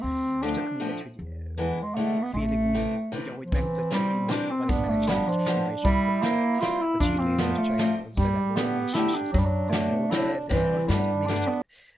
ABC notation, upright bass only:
X:1
M:3/4
L:1/8
Q:1/4=155
K:Am
V:1 name="Upright bass" clef=bass
D,,4 z2 | E,,4 z2 | A,,,4 z2 | [K:C] C,, z4 z |
G,,,4 z2 | C,, z4 z | F,,4 z2 | G,, z4 z |
^F,,4 z2 | G,, z G,,4 |]